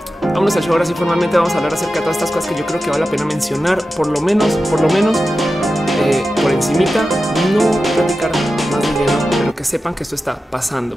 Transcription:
Already playing: grand piano D#3 G3 A#3 C#4 G4, string section G3 D#4 C#5
0.22 grand piano D#3 F3 G#3 C4 F4, string section G#3 F4 C5, closed hi-hat
0.35 closed hi-hat
0.47 violin section F4, closed hi-hat
0.60 closed hi-hat
0.72 violin section D#4, closed hi-hat
0.84 closed hi-hat
0.96 violin section A#4, closed hi-hat
1.09 closed hi-hat
1.21 closed hi-hat
1.33 closed hi-hat
1.45 violin section G#4, closed hi-hat
1.58 closed hi-hat
1.70 violin section G#4, closed hi-hat
1.83 closed hi-hat
1.95 closed hi-hat
2.19 closed hi-hat
2.32 closed hi-hat
2.44 violin section D#4, closed hi-hat
2.57 closed hi-hat
2.68 violin section F4, closed hi-hat
2.81 closed hi-hat
2.93 closed hi-hat
3.06 closed hi-hat
3.18 closed hi-hat
3.30 closed hi-hat
3.42 closed hi-hat
3.55 closed hi-hat
3.67 closed hi-hat
3.80 closed hi-hat
3.91 closed hi-hat
4.04 closed hi-hat
4.16 closed hi-hat
4.28 closed hi-hat
4.40 grand piano D#3 F3 G#3 C4 F4, string section G#3 F4 D#5, clean electric guitar F4, violin section A#4, snare, closed hi-hat
4.53 closed hi-hat
4.64 violin section G#4, open hi-hat
4.77 grand piano D#3 F3 G#3 C4 F4, closed hi-hat
4.89 violin section D#5, snare, closed hi-hat
5.02 clean electric guitar D#4, closed hi-hat
5.14 grand piano D#3 F3 G#3 C4 F4, clean electric guitar C5, open hi-hat
5.27 clean electric guitar C5, closed hi-hat
5.38 clean electric guitar C5, violin section D5, snare, closed hi-hat
5.63 grand piano D#3 F3 G#3 C4 F4, clean electric guitar F4, violin section C5, open hi-hat
5.75 clean electric guitar F4, closed hi-hat
5.88 clean electric guitar F4, snare, closed hi-hat
6.00 grand piano D#3 F3 G#3 C4 F4, clean electric guitar G#4
6.12 clean electric guitar F4, open hi-hat
6.25 clean electric guitar F4, closed hi-hat
6.36 grand piano D#3 F3 G#3 C4 F4, clean electric guitar F4, violin section A#4, snare, closed hi-hat
6.49 closed hi-hat
6.61 violin section G#4, open hi-hat
6.74 grand piano D#3 F3 G#3 C4 F4, closed hi-hat
6.86 violin section D#5, snare, closed hi-hat
6.98 clean electric guitar D#4, closed hi-hat
7.10 grand piano D#3 F3 G#3 C4 F4, clean electric guitar C5, open hi-hat
7.23 clean electric guitar C5, open hi-hat
7.35 clean electric guitar C5, violin section D5, snare, closed hi-hat
7.60 grand piano D#3 F3 G#3 C4 F4, clean electric guitar F4, violin section C5, open hi-hat
7.72 clean electric guitar F4, closed hi-hat
7.84 clean electric guitar F4, snare, closed hi-hat
7.97 grand piano D#3 F3 G#3 C4 F4, clean electric guitar G#4, closed hi-hat
8.09 clean electric guitar F4, open hi-hat
8.22 clean electric guitar F4, closed hi-hat
8.33 grand piano D3 F3 G#3 A#3 F4, string section A#3 G#4 D5, violin section G#4, clean electric guitar A#4, snare, closed hi-hat
8.46 closed hi-hat
8.58 violin section F4, snare, open hi-hat
8.70 grand piano D3 F3 G#3 A#3 F4, closed hi-hat
8.83 violin section C5, snare, closed hi-hat
8.95 clean electric guitar G#4, closed hi-hat
9.06 grand piano D3 F3 G#3 A#3 F4, clean electric guitar F5, snare, open hi-hat
9.20 clean electric guitar F5, closed hi-hat
9.31 grand piano D3 F3 G#3 A#3 F4, clean electric guitar A#4, violin section A#4, snare, closed hi-hat

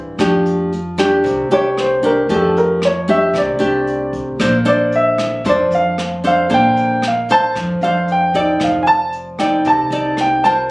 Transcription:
Already playing: nylon-string guitar G2 E3 D4
0.19 upright bass F2, nylon-string guitar F3 A3 D4 G4, kick, cross-stick, closed hi-hat
0.46 closed hi-hat
0.72 closed hi-hat
0.98 nylon-string guitar A3 D4 G4, cross-stick, closed hi-hat
1.24 upright bass C2, nylon-string guitar C3, kick, closed hi-hat
1.51 upright bass C2, nylon-string guitar A3 D4 G4, grand piano C#5, closed hi-hat
1.77 grand piano C5, cross-stick, closed hi-hat
2.03 nylon-string guitar A3 D4 G4, grand piano A#4, closed hi-hat
2.29 upright bass F2, nylon-string guitar F3 A3 D4 G4, kick, closed hi-hat
2.35 grand piano A4
2.57 grand piano A#4, closed hi-hat
2.82 grand piano C#5, cross-stick, closed hi-hat
3.08 nylon-string guitar A3 D4 G4, grand piano E5, closed hi-hat
3.34 upright bass C2, nylon-string guitar C3, kick, cross-stick, closed hi-hat
3.38 grand piano D5
3.59 upright bass C2, nylon-string guitar A3 D4 G4, closed hi-hat
3.87 closed hi-hat
4.13 kick, closed hi-hat
4.40 upright bass A#1, nylon-string guitar A#3 D4 A4 C5, kick, cross-stick, closed hi-hat
4.65 nylon-string guitar D4 A4 C5, grand piano D5, closed hi-hat
4.92 grand piano E5, closed hi-hat
5.18 cross-stick, closed hi-hat
5.45 upright bass F2, nylon-string guitar F3 D4 A4 C5, kick, closed hi-hat
5.49 grand piano D5
5.71 upright bass F2, grand piano F5, closed hi-hat
5.98 cross-stick, closed hi-hat
6.24 nylon-string guitar D4 A4 C5, grand piano F5, closed hi-hat
6.50 upright bass A#1, nylon-string guitar A#3 D4 A4 C5, kick, closed hi-hat
6.54 grand piano G5
6.77 closed hi-hat
7.02 cross-stick, closed hi-hat
7.08 grand piano F5
7.29 nylon-string guitar D4 A4 C5, grand piano A5, closed hi-hat
7.55 upright bass F2, nylon-string guitar F3, kick, cross-stick, closed hi-hat
7.81 upright bass F2, nylon-string guitar D4 A4 C5, grand piano F5, closed hi-hat
8.08 grand piano G5, closed hi-hat
8.34 nylon-string guitar D#4 A4 D5, kick, closed hi-hat
8.60 upright bass F1, nylon-string guitar F3, grand piano F5, kick, cross-stick, closed hi-hat
8.83 grand piano G#5, closed hi-hat
8.87 grand piano A5
9.13 closed hi-hat
9.39 nylon-string guitar D#4 A4 D5, grand piano G5, cross-stick, closed hi-hat
9.65 upright bass C2, nylon-string guitar C3, grand piano A5, kick, closed hi-hat
9.91 upright bass C2, nylon-string guitar D#4 A4 D5, closed hi-hat
10.17 grand piano G5, cross-stick, closed hi-hat
10.44 nylon-string guitar F4 A#4 C5, grand piano A5, closed hi-hat

